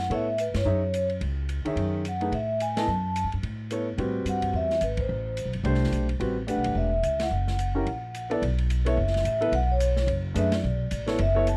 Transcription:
0.00 0.12 F#5 medium
0.10 0.51 A2 medium
0.10 0.25 B3 medium
0.10 0.26 E4 medium
0.10 0.26 A4 medium
0.10 0.26 C#5 medium
0.10 0.40 E5 medium
0.10 ride soft
0.38 0.55 B4 medium
0.38 hi-hat pedal soft
0.38 ride soft
0.54 0.65 G2 medium
0.54 1.07 C#5 medium
0.54 snare medium
0.54 ride medium
0.65 1.18 F#2 medium
0.65 0.80 D#4 medium
0.65 0.81 G#4 soft
0.65 0.81 C#5 medium
0.65 0.81 E5 medium
0.94 hi-hat pedal medium
0.94 ride medium
1.10 ride soft
1.21 1.62 C#2 medium
1.21 ride medium
1.49 hi-hat pedal soft
1.49 ride medium
1.65 2.02 D#3 medium
1.65 2.02 G#4 medium
1.65 2.03 C#5 medium
1.65 2.03 E5 medium
1.65 muted upright bass stroke soft
1.65 ride soft
1.76 2.29 F#2 medium
1.76 ride soft
2.05 2.35 F#5 medium
2.05 hi-hat pedal soft
2.05 ride medium
2.21 2.31 A3 medium
2.21 2.31 D#4 soft
2.21 2.31 G#4 soft
2.21 2.31 B4 medium
2.21 ride soft
2.32 2.85 A2 medium
2.32 2.59 E5 medium
2.32 ride soft
2.60 2.76 G#5 medium
2.60 hi-hat pedal soft
2.60 ride medium
2.76 2.86 B3 medium
2.76 2.87 E4 medium
2.76 2.87 A4 medium
2.76 2.87 D#5 medium
2.76 3.28 A5 medium
2.76 snare medium
2.76 ride medium
2.87 3.22 F#2 medium
3.16 hi-hat pedal soft
3.16 ride medium
3.24 3.33 G#2 medium
3.32 3.42 G2 medium
3.32 ride soft
3.43 3.95 A2 medium
3.43 ride soft
3.71 3.85 B3 medium
3.71 3.86 E4 soft
3.71 3.86 A4 soft
3.71 3.86 C#5 medium
3.71 hi-hat pedal soft
3.71 ride soft
3.98 4.24 A2 medium
3.98 4.75 G3 medium
3.98 4.75 C4 medium
3.98 4.75 F#4 soft
3.98 4.75 B4 medium
3.98 ride soft
4.25 4.51 G2 medium
4.25 hi-hat pedal medium
4.25 ride soft
4.29 4.56 F#5 medium
4.42 kick soft
4.42 ride medium
4.53 4.79 E2 medium
4.53 4.81 E5 medium
4.70 snare soft
4.81 5.07 G#1 medium
4.81 4.99 B4 medium
4.81 hi-hat pedal soft
4.81 ride medium
4.97 5.50 C5 medium
4.97 kick medium
4.97 ride medium
5.09 5.43 A1 medium
5.37 hi-hat pedal soft
5.37 ride medium
5.45 5.54 B1 medium
5.53 5.63 G1 medium
5.53 ride soft
5.64 5.90 C2 medium
5.64 6.05 A3 medium
5.64 6.05 D4 medium
5.64 6.06 G4 medium
5.64 6.06 C5 medium
5.64 ride soft
5.74 snare soft
5.84 snare soft
5.92 6.18 B1 medium
5.92 hi-hat pedal soft
5.92 ride soft
6.09 ride soft
6.20 6.54 A1 medium
6.20 6.34 G3 medium
6.20 6.35 C4 medium
6.20 6.35 F#4 medium
6.20 6.35 B4 medium
6.20 ride medium
6.47 6.88 A3 medium
6.47 6.88 D4 medium
6.47 6.89 G4 soft
6.47 6.89 B4 medium
6.47 6.74 F#5 medium
6.47 hi-hat pedal medium
6.47 ride medium
6.56 6.65 B1 soft
6.64 6.74 G#1 medium
6.64 ride medium
6.75 7.01 E1 medium
6.75 7.02 E5 medium
7.03 7.28 C#2 medium
7.03 7.19 E5 medium
7.03 hi-hat pedal soft
7.03 ride soft
7.20 8.27 F#5 medium
7.20 snare medium
7.20 ride medium
7.31 7.83 F#1 medium
7.47 snare soft
7.59 hi-hat pedal medium
7.59 ride medium
7.75 7.85 C#4 medium
7.75 7.85 E4 medium
7.75 7.85 G4 medium
7.75 7.85 A#4 medium
7.86 8.39 A#1 medium
7.86 ride soft
8.15 hi-hat pedal soft
8.15 ride soft
8.30 8.40 B3 medium
8.30 8.40 E4 medium
8.30 8.41 A4 medium
8.30 8.41 D5 medium
8.30 ride soft
8.42 8.94 B1 medium
8.42 ride medium
8.58 ride soft
8.70 hi-hat pedal soft
8.70 ride medium
8.85 8.95 B3 medium
8.85 8.96 E4 medium
8.85 8.96 A4 medium
8.85 8.96 C#5 medium
8.85 9.25 E5 medium
8.85 ride medium
8.97 9.23 F#1 medium
9.07 snare soft
9.14 snare soft
9.14 ride soft
9.25 9.50 A1 medium
9.25 9.51 E5 medium
9.25 hi-hat pedal soft
9.25 ride medium
9.41 9.51 B3 medium
9.41 9.51 E4 medium
9.41 9.51 A4 medium
9.41 9.51 B4 medium
9.41 ride soft
9.52 10.05 B1 medium
9.52 9.69 F#5 loud
9.52 ride medium
9.72 10.06 C#5 medium
9.80 hi-hat pedal medium
9.80 ride medium
9.97 snare medium
10.07 10.33 F#1 medium
10.07 ride medium
10.34 10.61 F#2 medium
10.34 10.50 A3 medium
10.34 10.50 D4 medium
10.34 10.50 G#4 medium
10.34 10.50 B4 medium
10.34 10.52 E5 medium
10.34 hi-hat pedal soft
10.34 ride medium
10.52 11.22 D5 medium
10.52 snare medium
10.52 ride medium
10.63 10.89 B1 medium
10.91 11.17 A1 medium
10.91 hi-hat pedal medium
10.91 ride medium
11.07 11.17 B3 medium
11.07 11.17 E4 medium
11.07 11.18 A4 medium
11.07 11.18 C#5 medium
11.07 snare medium
11.07 ride soft
11.19 11.57 F#1 medium
11.19 11.46 E5 loud
11.19 ride medium
11.35 11.45 B3 medium
11.35 11.45 E4 medium
11.35 11.46 A4 medium
11.35 11.46 C#5 medium
11.47 11.57 A5 medium
11.47 hi-hat pedal medium
11.47 ride medium

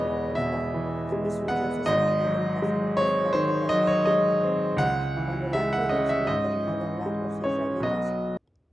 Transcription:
0.00 0.32 E1 medium
0.00 0.33 E2 medium
0.00 0.74 E3 medium
0.00 0.22 G#3 medium
0.00 0.59 B3 medium
0.00 1.90 C#5 loud
0.00 0.36 D#5 loud
0.35 0.97 B2 medium
0.35 1.49 E5 loud
0.74 1.35 E3 medium
1.12 1.72 G#3 medium
1.48 1.87 B3 medium
1.48 1.86 F#5 loud
1.86 3.30 G#1 medium
1.86 3.31 G#2 medium
1.86 2.97 D#5 loud
2.25 2.84 F#3 medium
2.62 3.20 G#3 medium
2.97 3.56 C4 medium
2.97 3.34 C#5 loud
3.33 3.92 D#3 medium
3.33 3.69 C5 loud
3.69 4.28 F#3 medium
3.69 3.88 D#5 loud
3.87 4.06 C#5 loud
4.05 4.65 G#3 medium
4.05 4.42 D#5 medium
4.44 4.80 C4 medium
4.77 6.24 C#2 medium
4.77 5.53 F#5 loud
5.17 5.77 E3 medium
5.53 6.15 G#3 medium
5.53 5.72 E5 loud
5.73 5.92 F#5 loud
5.89 6.52 C#4 medium
5.89 6.09 D#5 medium
6.09 6.29 E5 medium
6.27 6.90 G#2 medium
6.27 7.43 D#5 loud
6.67 7.28 E3 medium
7.06 7.68 G#3 soft
7.44 7.84 C#4 medium
7.44 7.84 C#5 medium
7.80 8.37 B1 medium
7.80 8.37 F#3 soft
7.80 8.37 B3 soft
7.80 8.37 F#4 soft
7.80 8.37 D#5 medium

